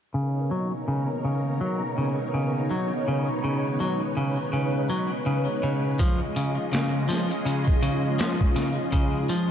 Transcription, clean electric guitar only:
0, 0, Header, 1, 2, 480
1, 0, Start_track
1, 0, Tempo, 731707
1, 96, Time_signature, 4, 2, 24, 8
1, 6235, End_track
2, 0, Start_track
2, 0, Title_t, "Clean electric guitar"
2, 0, Program_c, 0, 27
2, 93, Note_on_c, 0, 49, 68
2, 325, Note_off_c, 0, 49, 0
2, 335, Note_on_c, 0, 54, 80
2, 470, Note_off_c, 0, 54, 0
2, 576, Note_on_c, 0, 49, 72
2, 710, Note_off_c, 0, 49, 0
2, 817, Note_on_c, 0, 49, 64
2, 1047, Note_off_c, 0, 49, 0
2, 1056, Note_on_c, 0, 54, 86
2, 1190, Note_off_c, 0, 54, 0
2, 1298, Note_on_c, 0, 49, 66
2, 1431, Note_off_c, 0, 49, 0
2, 1534, Note_on_c, 0, 49, 70
2, 1765, Note_off_c, 0, 49, 0
2, 1776, Note_on_c, 0, 54, 89
2, 1910, Note_off_c, 0, 54, 0
2, 2019, Note_on_c, 0, 49, 70
2, 2152, Note_off_c, 0, 49, 0
2, 2256, Note_on_c, 0, 49, 66
2, 2486, Note_off_c, 0, 49, 0
2, 2494, Note_on_c, 0, 54, 86
2, 2630, Note_off_c, 0, 54, 0
2, 2734, Note_on_c, 0, 49, 69
2, 2869, Note_off_c, 0, 49, 0
2, 2972, Note_on_c, 0, 49, 72
2, 3204, Note_off_c, 0, 49, 0
2, 3212, Note_on_c, 0, 54, 90
2, 3348, Note_off_c, 0, 54, 0
2, 3452, Note_on_c, 0, 49, 74
2, 3588, Note_off_c, 0, 49, 0
2, 3695, Note_on_c, 0, 49, 72
2, 3926, Note_off_c, 0, 49, 0
2, 3932, Note_on_c, 0, 53, 92
2, 4068, Note_off_c, 0, 53, 0
2, 4173, Note_on_c, 0, 49, 68
2, 4309, Note_off_c, 0, 49, 0
2, 4414, Note_on_c, 0, 49, 74
2, 4645, Note_off_c, 0, 49, 0
2, 4649, Note_on_c, 0, 53, 101
2, 4787, Note_off_c, 0, 53, 0
2, 4890, Note_on_c, 0, 49, 70
2, 5027, Note_off_c, 0, 49, 0
2, 5133, Note_on_c, 0, 49, 68
2, 5365, Note_off_c, 0, 49, 0
2, 5374, Note_on_c, 0, 53, 97
2, 5509, Note_off_c, 0, 53, 0
2, 5614, Note_on_c, 0, 49, 76
2, 5749, Note_off_c, 0, 49, 0
2, 5853, Note_on_c, 0, 49, 76
2, 6084, Note_off_c, 0, 49, 0
2, 6097, Note_on_c, 0, 53, 89
2, 6231, Note_off_c, 0, 53, 0
2, 6235, End_track
0, 0, End_of_file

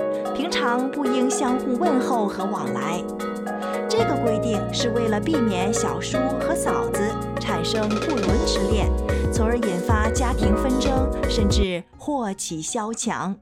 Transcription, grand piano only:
0, 0, Header, 1, 2, 480
1, 0, Start_track
1, 0, Tempo, 535714
1, 1666, Time_signature, 4, 2, 24, 8
1, 10429, End_track
2, 0, Start_track
2, 0, Title_t, "Grand piano"
2, 0, Program_c, 0, 0
2, 0, Note_on_c, 0, 73, 96
2, 458, Note_on_c, 0, 71, 90
2, 476, Note_off_c, 0, 73, 0
2, 908, Note_off_c, 0, 71, 0
2, 937, Note_on_c, 0, 68, 91
2, 1388, Note_off_c, 0, 68, 0
2, 3580, Note_on_c, 0, 77, 103
2, 3818, Note_on_c, 0, 75, 119
2, 3830, Note_off_c, 0, 77, 0
2, 4297, Note_on_c, 0, 73, 91
2, 4317, Note_off_c, 0, 75, 0
2, 4778, Note_on_c, 0, 70, 90
2, 4796, Note_off_c, 0, 73, 0
2, 5228, Note_off_c, 0, 70, 0
2, 5499, Note_on_c, 0, 75, 109
2, 5725, Note_off_c, 0, 75, 0
2, 5736, Note_on_c, 0, 73, 97
2, 5976, Note_on_c, 0, 70, 93
2, 5989, Note_off_c, 0, 73, 0
2, 6151, Note_off_c, 0, 70, 0
2, 6165, Note_on_c, 0, 70, 59
2, 6214, Note_on_c, 0, 68, 89
2, 6222, Note_off_c, 0, 70, 0
2, 6904, Note_off_c, 0, 68, 0
2, 10429, End_track
0, 0, End_of_file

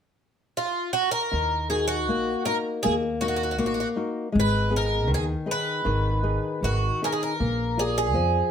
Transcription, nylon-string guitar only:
0, 0, Header, 1, 2, 480
1, 0, Start_track
1, 0, Key_signature, -6, "minor"
1, 0, Tempo, 758534
1, 838, Time_signature, 2, 2, 24, 8
1, 5380, End_track
2, 0, Start_track
2, 0, Title_t, "Nylon-string guitar"
2, 0, Program_c, 0, 24
2, 832, Note_on_c, 0, 51, 50
2, 1075, Note_on_c, 0, 63, 40
2, 1078, Note_on_c, 0, 66, 35
2, 1079, Note_on_c, 0, 70, 39
2, 1304, Note_off_c, 0, 51, 0
2, 1320, Note_on_c, 0, 58, 56
2, 1462, Note_off_c, 0, 63, 0
2, 1463, Note_off_c, 0, 66, 0
2, 1465, Note_off_c, 0, 70, 0
2, 1555, Note_on_c, 0, 63, 37
2, 1560, Note_on_c, 0, 66, 35
2, 1560, Note_on_c, 0, 70, 39
2, 1785, Note_off_c, 0, 58, 0
2, 1801, Note_on_c, 0, 58, 54
2, 1938, Note_off_c, 0, 63, 0
2, 1941, Note_off_c, 0, 66, 0
2, 1941, Note_off_c, 0, 70, 0
2, 2035, Note_on_c, 0, 63, 36
2, 2038, Note_on_c, 0, 66, 40
2, 2041, Note_on_c, 0, 70, 47
2, 2259, Note_off_c, 0, 58, 0
2, 2268, Note_on_c, 0, 58, 57
2, 2414, Note_off_c, 0, 66, 0
2, 2415, Note_off_c, 0, 63, 0
2, 2417, Note_off_c, 0, 70, 0
2, 2506, Note_on_c, 0, 63, 42
2, 2510, Note_on_c, 0, 66, 36
2, 2513, Note_on_c, 0, 70, 41
2, 2699, Note_off_c, 0, 63, 0
2, 2701, Note_off_c, 0, 66, 0
2, 2703, Note_off_c, 0, 70, 0
2, 2732, Note_off_c, 0, 58, 0
2, 2736, Note_on_c, 0, 56, 57
2, 2973, Note_on_c, 0, 63, 45
2, 2977, Note_on_c, 0, 59, 52
2, 2981, Note_on_c, 0, 68, 42
2, 3206, Note_off_c, 0, 56, 0
2, 3211, Note_on_c, 0, 51, 58
2, 3359, Note_off_c, 0, 63, 0
2, 3363, Note_off_c, 0, 59, 0
2, 3363, Note_off_c, 0, 68, 0
2, 3455, Note_on_c, 0, 63, 40
2, 3458, Note_on_c, 0, 68, 37
2, 3462, Note_on_c, 0, 71, 50
2, 3683, Note_off_c, 0, 51, 0
2, 3701, Note_on_c, 0, 51, 56
2, 3849, Note_off_c, 0, 63, 0
2, 3849, Note_off_c, 0, 68, 0
2, 3849, Note_off_c, 0, 71, 0
2, 3944, Note_on_c, 0, 63, 37
2, 3944, Note_on_c, 0, 68, 34
2, 3948, Note_on_c, 0, 71, 46
2, 4179, Note_off_c, 0, 51, 0
2, 4199, Note_on_c, 0, 51, 52
2, 4339, Note_off_c, 0, 68, 0
2, 4340, Note_off_c, 0, 63, 0
2, 4341, Note_off_c, 0, 71, 0
2, 4442, Note_on_c, 0, 63, 37
2, 4447, Note_on_c, 0, 68, 33
2, 4447, Note_on_c, 0, 71, 40
2, 4636, Note_off_c, 0, 63, 0
2, 4637, Note_off_c, 0, 68, 0
2, 4639, Note_off_c, 0, 71, 0
2, 4670, Note_off_c, 0, 51, 0
2, 4683, Note_on_c, 0, 58, 50
2, 4919, Note_on_c, 0, 65, 39
2, 4923, Note_on_c, 0, 70, 34
2, 4926, Note_on_c, 0, 74, 42
2, 5148, Note_off_c, 0, 58, 0
2, 5152, Note_on_c, 0, 53, 51
2, 5302, Note_off_c, 0, 65, 0
2, 5304, Note_off_c, 0, 70, 0
2, 5305, Note_off_c, 0, 74, 0
2, 5380, Note_off_c, 0, 53, 0
2, 5380, End_track
0, 0, End_of_file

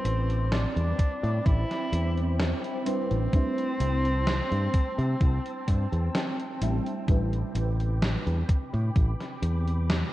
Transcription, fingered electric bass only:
0, 0, Header, 1, 2, 480
1, 0, Start_track
1, 0, Key_signature, 0, "minor"
1, 0, Tempo, 937500
1, 1705, Time_signature, 4, 2, 24, 8
1, 5184, End_track
2, 0, Start_track
2, 0, Title_t, "Fingered electric bass"
2, 0, Program_c, 0, 33
2, 23, Note_on_c, 0, 33, 81
2, 330, Note_off_c, 0, 33, 0
2, 390, Note_on_c, 0, 40, 96
2, 470, Note_off_c, 0, 40, 0
2, 630, Note_on_c, 0, 45, 99
2, 710, Note_off_c, 0, 45, 0
2, 746, Note_on_c, 0, 33, 87
2, 834, Note_off_c, 0, 33, 0
2, 984, Note_on_c, 0, 40, 87
2, 1290, Note_off_c, 0, 40, 0
2, 1593, Note_on_c, 0, 33, 89
2, 1672, Note_off_c, 0, 33, 0
2, 1945, Note_on_c, 0, 36, 80
2, 2250, Note_off_c, 0, 36, 0
2, 2311, Note_on_c, 0, 43, 97
2, 2391, Note_off_c, 0, 43, 0
2, 2551, Note_on_c, 0, 48, 99
2, 2631, Note_off_c, 0, 48, 0
2, 2666, Note_on_c, 0, 36, 103
2, 2754, Note_off_c, 0, 36, 0
2, 2907, Note_on_c, 0, 43, 85
2, 2994, Note_off_c, 0, 43, 0
2, 3031, Note_on_c, 0, 40, 96
2, 3111, Note_off_c, 0, 40, 0
2, 3386, Note_on_c, 0, 33, 84
2, 3474, Note_off_c, 0, 33, 0
2, 3627, Note_on_c, 0, 33, 97
2, 3797, Note_off_c, 0, 33, 0
2, 3865, Note_on_c, 0, 33, 85
2, 4170, Note_off_c, 0, 33, 0
2, 4232, Note_on_c, 0, 40, 98
2, 4311, Note_off_c, 0, 40, 0
2, 4473, Note_on_c, 0, 45, 101
2, 4551, Note_off_c, 0, 45, 0
2, 4587, Note_on_c, 0, 33, 91
2, 4674, Note_off_c, 0, 33, 0
2, 4825, Note_on_c, 0, 40, 86
2, 5130, Note_off_c, 0, 40, 0
2, 5184, End_track
0, 0, End_of_file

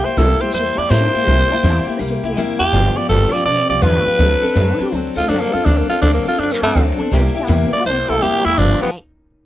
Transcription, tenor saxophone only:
0, 0, Header, 1, 2, 480
1, 0, Start_track
1, 0, Tempo, 365631
1, 1666, Time_signature, 4, 2, 24, 8
1, 11697, End_track
2, 0, Start_track
2, 0, Title_t, "Tenor saxophone"
2, 0, Program_c, 0, 66
2, 64, Note_on_c, 0, 72, 84
2, 235, Note_on_c, 0, 69, 96
2, 254, Note_off_c, 0, 72, 0
2, 541, Note_on_c, 0, 72, 85
2, 560, Note_off_c, 0, 69, 0
2, 703, Note_off_c, 0, 72, 0
2, 714, Note_on_c, 0, 72, 94
2, 1023, Note_on_c, 0, 74, 91
2, 1043, Note_off_c, 0, 72, 0
2, 1187, Note_on_c, 0, 72, 111
2, 1206, Note_off_c, 0, 74, 0
2, 2584, Note_off_c, 0, 72, 0
2, 3406, Note_on_c, 0, 67, 110
2, 3899, Note_on_c, 0, 74, 92
2, 3919, Note_off_c, 0, 67, 0
2, 4051, Note_off_c, 0, 74, 0
2, 4059, Note_on_c, 0, 69, 98
2, 4366, Note_on_c, 0, 74, 100
2, 4386, Note_off_c, 0, 69, 0
2, 4526, Note_off_c, 0, 74, 0
2, 4534, Note_on_c, 0, 74, 107
2, 4842, Note_off_c, 0, 74, 0
2, 4854, Note_on_c, 0, 74, 94
2, 5016, Note_on_c, 0, 71, 112
2, 5036, Note_off_c, 0, 74, 0
2, 6419, Note_off_c, 0, 71, 0
2, 6790, Note_on_c, 0, 65, 94
2, 6944, Note_on_c, 0, 62, 87
2, 6964, Note_off_c, 0, 65, 0
2, 7097, Note_on_c, 0, 58, 100
2, 7117, Note_off_c, 0, 62, 0
2, 7269, Note_on_c, 0, 65, 86
2, 7289, Note_off_c, 0, 58, 0
2, 7420, Note_on_c, 0, 62, 95
2, 7439, Note_off_c, 0, 65, 0
2, 7582, Note_on_c, 0, 58, 82
2, 7602, Note_off_c, 0, 62, 0
2, 7728, Note_off_c, 0, 58, 0
2, 7736, Note_on_c, 0, 65, 90
2, 7891, Note_off_c, 0, 65, 0
2, 7899, Note_on_c, 0, 62, 99
2, 8051, Note_off_c, 0, 62, 0
2, 8059, Note_on_c, 0, 58, 96
2, 8219, Note_off_c, 0, 58, 0
2, 8247, Note_on_c, 0, 65, 97
2, 8392, Note_on_c, 0, 62, 95
2, 8412, Note_off_c, 0, 65, 0
2, 8562, Note_on_c, 0, 58, 92
2, 8582, Note_off_c, 0, 62, 0
2, 8698, Note_off_c, 0, 58, 0
2, 8705, Note_on_c, 0, 57, 100
2, 8962, Note_off_c, 0, 57, 0
2, 10146, Note_on_c, 0, 74, 97
2, 10307, Note_off_c, 0, 74, 0
2, 10318, Note_on_c, 0, 72, 96
2, 10623, Note_on_c, 0, 69, 94
2, 10643, Note_off_c, 0, 72, 0
2, 10789, Note_on_c, 0, 67, 97
2, 10809, Note_off_c, 0, 69, 0
2, 11096, Note_on_c, 0, 64, 104
2, 11116, Note_off_c, 0, 67, 0
2, 11262, Note_on_c, 0, 62, 99
2, 11281, Note_off_c, 0, 64, 0
2, 11567, Note_off_c, 0, 62, 0
2, 11579, Note_on_c, 0, 59, 94
2, 11697, Note_off_c, 0, 59, 0
2, 11697, End_track
0, 0, End_of_file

